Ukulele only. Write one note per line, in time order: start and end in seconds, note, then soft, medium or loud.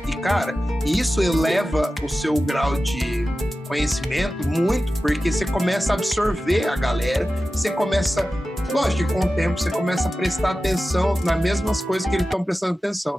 0.03 0.15 D4 medium
0.16 0.24 A4 medium
0.30 0.41 A#4 medium
0.43 0.67 D4 medium
0.69 0.80 A#4 medium
0.81 1.19 A4 medium
1.20 1.32 A#4 medium
1.33 1.45 D4 medium
1.47 1.54 A4 medium
1.59 1.71 A#4 medium
1.72 1.96 D4 medium
1.98 2.09 A#4 medium
2.11 2.48 A4 medium
2.49 2.61 A#4 medium
2.62 2.74 D4 medium
2.75 2.82 A4 medium
2.87 2.99 A#4 medium
3.01 3.25 E4 medium
3.26 3.38 C4 medium
3.40 3.77 A4 medium
3.78 3.90 C4 medium
3.91 4.03 E4 medium
4.04 4.11 A4 medium
4.17 4.29 C4 medium
4.30 4.55 E4 medium
4.56 4.68 C4 medium
4.69 5.07 A4 medium
5.08 5.20 C4 medium
5.21 5.33 E4 medium
5.34 5.41 A4 medium
5.47 5.58 C4 medium
5.60 5.84 E4 medium
5.86 5.97 C4 medium
5.99 6.36 A4 medium
6.38 6.49 C4 medium
6.50 6.62 E4 medium
6.64 6.71 A4 medium
6.77 6.88 C4 medium
6.90 7.14 E4 medium
7.16 7.23 A4 medium
7.29 7.40 C4 medium
7.42 7.66 D4 medium
7.67 7.78 C4 medium
7.80 8.17 A4 medium
8.19 8.30 C4 medium
8.32 8.43 D4 medium
8.45 8.52 A4 medium
8.58 8.69 C4 medium
8.71 8.95 D4 medium
8.96 9.08 C4 medium
9.09 9.46 A4 medium
9.48 9.59 C4 medium
9.60 9.72 D4 medium
9.73 9.81 A4 medium
9.86 9.98 C4 medium
9.99 10.24 D4 medium
10.25 10.37 C4 medium
10.38 10.76 A4 medium
10.77 10.89 C4 medium
10.90 11.01 D4 medium
11.03 11.10 A4 medium
11.16 11.27 C4 medium
11.29 11.53 E4 medium
11.54 11.66 C4 medium
11.67 12.05 B4 medium
12.06 12.18 C4 medium
12.19 12.31 E4 medium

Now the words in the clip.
E, cara, isso eleva o seu grau de conhecimento muito, porque você começa a absorver a galera, você começa Lógico que com o tempo você começa a prestar atenção nas mesmas coisas que eles estão prestando atenção.